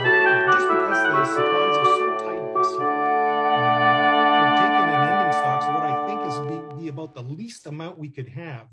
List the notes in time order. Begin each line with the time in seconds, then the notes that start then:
0.05 A2 F#4 A5
0.26 G5
0.47 F#4 F#5 D6
0.69 A2 E4 E5
0.91 G5
1.04 F#5
1.13 G4 E5 C#6
1.36 D3 F#4 D5
1.82 F#4 D6
2.07 A2
2.55 F#4 D6
2.79 D3 A3 D4 D5 F#5